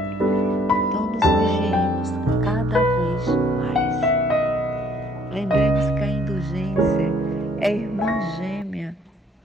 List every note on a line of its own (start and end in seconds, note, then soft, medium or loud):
0.00 0.16 G2 soft
0.00 0.70 E5 medium
0.20 1.20 G3 soft
0.20 1.20 B3 soft
0.20 1.20 D4 soft
0.20 1.20 A4 soft
0.70 1.23 B5 medium
1.22 2.24 F2 soft
1.22 2.23 G3 soft
1.22 2.23 C4 soft
1.22 2.24 D4 soft
1.22 2.24 A4 soft
1.22 1.75 A5 medium
1.73 2.26 G5 medium
2.26 3.23 B1 soft
2.75 3.76 B4 medium
3.27 5.48 D#3 soft
3.27 5.48 B3 soft
3.27 5.48 C#4 soft
3.27 5.48 F#4 soft
3.76 4.03 F#5 medium
4.03 4.30 E5 medium
4.30 5.49 D#5 medium
5.51 6.73 C#2 soft
5.51 6.76 D#5 medium
6.76 8.62 E3 soft
6.76 8.62 G#3 soft
6.76 8.62 C#4 soft
6.76 8.62 A#4 soft
6.76 8.59 C#5 soft
7.99 8.62 E5 soft
7.99 8.62 G#5 soft
8.05 8.62 C#6 soft
8.05 8.62 A#6 soft